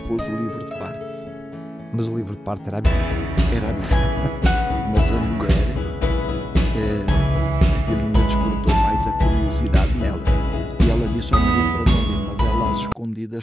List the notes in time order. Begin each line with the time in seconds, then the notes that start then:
Already playing: E3 A3 C#4 A4 C#5
0.19 C#3 D#5
0.48 A4
0.71 C#3 E5
0.75 C#4
1.01 A4
1.27 C#4
1.52 E3 A3
1.79 C#4
2.06 A3
2.31 C#3
2.59 D#3
2.84 E2 C#3 E3 G#3 B3 C#4 E4 G#4 B4 E5, kick, floor tom, crash
3.10 G#3 B3 C#4 E4 G#4 B4 E5, floor tom
3.37 G#3 C#4 E4 B4 E5, kick, snare, floor tom, tambourine
3.64 G#3 C#4 E4 B4 E5, floor tom
3.90 B1 C#3 E3 G#3 B3 C#4 E4 G#4 B4 E5 G#5, kick, floor tom
4.16 G#3 B3 C#4 E4 G#4 B4 E5, floor tom
4.42 G#3 B3 C#4 E4 G#4 B4 E5, kick, snare, floor tom, tambourine
4.46 C#3 F#5
4.69 G#3 B3 C#4 E4 G#4 B4 E5, floor tom
4.95 E2 C#3 E3 G#3 B3 C#4 E4 G#4 B4 E5, kick, floor tom
4.99 C#3 E5
5.22 G#3 B3 C#4 E4 G#4 B4 E5, floor tom
5.49 G#3 C#4 E4 B4 E5, kick, snare, floor tom, tambourine
5.75 G#3 B3 C#4 E4 G#4 B4 E5, floor tom
6.01 B1 C#3 E3 G#3 B3 C#4 E4 G#4 B4 E5, kick, floor tom
6.28 G#3 B3 C#4 E4 G#4 B4 E5, floor tom
6.55 G#3 B3 C#4 E4 G#4 B4 E5, kick, snare, floor tom, tambourine
6.81 G#3 B3 C#4 E4 G#4 B4 E5, floor tom
7.07 C#2 C#3 E3 G#3 B3 C#4 E4 G#4 B4 E5 G#5, kick, floor tom
7.35 G#3 C#4 E4 G#4 B4 E5, floor tom
7.60 G#3 C#4 E4 B4 E5, kick, snare, floor tom, tambourine
7.87 G#3 C#4 E4 G#4 B4 E5, floor tom
8.14 G#1 C#3 G#3 B3 C#4 E4 G#4 B4 E5 B5, kick, floor tom
8.40 G#3 C#4 E4 G#4 B4 E5, floor tom
8.67 E3 G#3 B3 C#4 E4 B4 E5 A5, kick, snare, floor tom, tambourine
8.94 G#3 C#4 E4 B4 E5, floor tom
9.19 C#2 C#3 E3 G#3 B3 C#4 E4 G#4 B4 E5 G#5, kick, floor tom
9.47 G#3 C#4 E4 G#4 B4 E5, floor tom
9.74 G#3 C#4 E4 B4 E5, kick, snare, floor tom, tambourine
9.99 G#3 C#4 E4 G#4 B4 E5, floor tom
10.25 G#1 C#3 G#3 B3 C#4 E4 G#4 B4 E5, kick, floor tom
10.52 B1 G#3 C#4 E4 G#4 B4 E5, floor tom
10.79 C#2 G#3 B3 C#4 E4 G#4 B4 E5, kick, snare, floor tom, tambourine
11.06 D#2 G#3 C#4 E4 G#4 B4 E5, floor tom
11.32 E2 C#3 E3 G#3 B3 C#4 E4 G#4 B4 E5 D#6, kick, floor tom
11.58 G#3 B3 C#4 E4 G#4 B4 E5, floor tom
11.86 G#3 C#4 E4 B4 E5 C#6, kick, snare, floor tom, tambourine
12.12 G#3 C#4 E4 B4 E5, floor tom
12.39 B1 C#3 E3 G#3 B3 C#4 E4 G#4 B4 E5 B5, kick, floor tom
12.65 G#3 B3 C#4 E4 G#4 B4 E5, floor tom